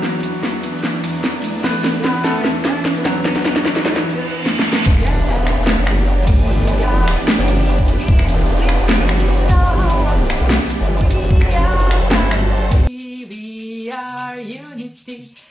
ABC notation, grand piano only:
X:1
M:4/4
L:1/16
Q:1/4=149
K:Em
V:1 name="Grand piano"
[F,F]16 | [B,B]6 [A,A]3 z4 z [F,F]2- | [F,F]8 z8 | z16 |
z16 | z16 | z16 | z16 |]